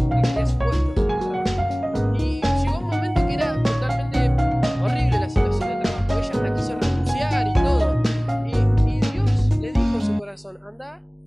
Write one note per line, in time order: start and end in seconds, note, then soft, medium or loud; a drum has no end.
0.00 0.44 D#3 soft
0.00 0.44 B3 soft
0.00 0.45 C#4 medium
0.00 0.19 D#4 medium
0.11 0.22 B1 medium
0.11 0.36 F5 medium
0.23 0.43 C#4 medium
0.23 snare medium
0.23 closed hi-hat medium
0.36 0.58 B1 medium
0.36 0.42 D#5 medium
0.47 0.67 B3 medium
0.47 closed hi-hat soft
0.60 0.71 B1 medium
0.60 1.11 C#5 medium
0.72 0.83 C#2 medium
0.72 0.92 D#4 medium
0.72 snare soft
0.72 closed hi-hat medium
0.96 1.18 F#1 medium
0.96 1.90 F#3 soft
0.96 1.90 G#3 soft
0.96 1.91 A#3 medium
0.96 1.16 G#4 medium
0.96 kick medium
0.96 closed hi-hat medium
1.09 1.34 G#5 medium
1.21 1.60 F#4 medium
1.21 closed hi-hat soft
1.34 1.59 F#5 medium
1.46 1.56 F#1 medium
1.46 snare loud
1.46 closed hi-hat medium
1.58 1.80 F#2 medium
1.58 1.83 F5 medium
1.70 2.09 C#4 medium
1.70 closed hi-hat soft
1.83 2.05 D#5 medium
1.93 2.16 G#1 medium
1.93 2.26 G#3 medium
1.93 2.27 A#3 soft
1.93 2.27 B3 medium
1.93 closed hi-hat medium
2.19 2.30 C#2 medium
2.19 2.38 D#4 medium
2.19 closed hi-hat medium
2.42 2.76 F1 medium
2.42 2.63 C#4 medium
2.42 2.68 G#5 medium
2.42 snare loud
2.42 closed hi-hat medium
2.67 2.87 B3 medium
2.67 2.73 A#5 medium
2.67 closed hi-hat medium
2.80 3.12 G#1 medium
2.92 3.12 D#4 medium
2.92 3.15 F#5 medium
2.92 closed hi-hat medium
3.15 3.27 C#2 medium
3.15 4.09 D#3 medium
3.15 4.10 F3 soft
3.15 4.10 C#4 medium
3.15 3.36 F4 medium
3.15 3.41 F5 medium
3.15 kick loud
3.15 closed hi-hat medium
3.29 3.50 C#2 medium
3.41 3.80 D#4 medium
3.41 3.66 D#5 medium
3.41 closed hi-hat medium
3.54 4.07 A#1 medium
3.65 3.90 C#5 medium
3.65 snare loud
3.65 closed hi-hat medium
3.89 4.28 C#4 medium
3.89 3.94 F5 medium
3.89 closed hi-hat medium
4.13 4.46 B1 medium
4.13 4.83 D#3 medium
4.13 4.83 B3 medium
4.13 4.83 C#4 medium
4.13 4.19 F#5 medium
4.13 closed hi-hat medium
4.38 4.58 D#4 medium
4.38 4.63 F5 medium
4.38 closed hi-hat medium
4.51 4.62 B1 medium
4.63 4.82 C#4 medium
4.63 4.88 D#5 medium
4.63 snare loud
4.63 closed hi-hat medium
4.75 4.96 B1 medium
4.87 5.06 B3 medium
4.87 5.12 F#5 medium
4.87 closed hi-hat medium
4.99 5.10 B1 medium
5.11 5.22 F#2 medium
5.11 5.31 D#4 medium
5.11 5.17 G#5 medium
5.11 closed hi-hat medium
5.36 5.58 F#1 medium
5.36 6.29 F#3 medium
5.36 6.30 G#3 medium
5.36 6.30 A#3 medium
5.36 5.55 G#4 medium
5.36 5.42 F#5 medium
5.36 kick loud
5.36 closed hi-hat medium
5.60 5.99 F#4 medium
5.60 6.11 F5 loud
5.60 closed hi-hat medium
5.84 5.95 F#1 medium
5.84 snare loud
5.84 closed hi-hat medium
5.98 6.19 F#1 medium
6.09 6.48 C#4 medium
6.09 6.79 D#5 medium
6.09 snare soft
6.09 closed hi-hat medium
6.33 6.55 G#1 medium
6.33 7.03 G#3 medium
6.33 7.03 A#3 medium
6.33 7.04 B3 medium
6.33 closed hi-hat medium
6.58 6.69 C#2 medium
6.58 6.77 D#4 medium
6.58 closed hi-hat medium
6.82 7.15 F1 loud
6.82 7.02 C#4 medium
6.82 snare loud
6.82 closed hi-hat medium
7.06 7.26 B3 medium
7.06 7.33 G#5 medium
7.06 closed hi-hat medium
7.20 7.52 G#1 medium
7.31 7.50 D#4 medium
7.31 7.57 F#5 medium
7.31 closed hi-hat medium
7.55 7.66 C#2 medium
7.55 7.88 F3 medium
7.55 7.88 C#4 medium
7.55 7.88 D#4 medium
7.55 7.75 F4 medium
7.55 7.81 G#5 loud
7.55 kick loud
7.55 closed hi-hat medium
7.68 7.89 C#2 medium
7.80 8.19 D#4 medium
7.80 8.30 D#5 medium
7.80 closed hi-hat medium
7.92 8.46 A#1 medium
8.05 snare loud
8.05 closed hi-hat medium
8.28 8.67 C#4 medium
8.28 8.34 F5 medium
8.28 closed hi-hat medium
8.52 8.85 G#1 loud
8.52 8.85 A#3 medium
8.52 8.85 B3 soft
8.52 8.86 F#4 medium
8.52 closed hi-hat medium
8.77 8.97 D#4 medium
8.77 kick medium
8.77 closed hi-hat medium
8.90 9.01 G#1 medium
9.02 9.22 C#4 medium
9.02 snare loud
9.02 closed hi-hat medium
9.15 9.36 G#1 medium
9.26 9.46 B3 medium
9.26 snare soft
9.26 closed hi-hat medium
9.39 9.49 G#1 loud
9.51 9.62 C#2 medium
9.51 9.70 D#4 medium
9.51 closed hi-hat medium
9.75 10.20 F#2 medium
9.75 9.98 A#3 medium
9.75 10.14 C#4 medium
9.75 kick loud
9.75 crash medium
10.00 10.20 G#3 medium
10.00 closed hi-hat medium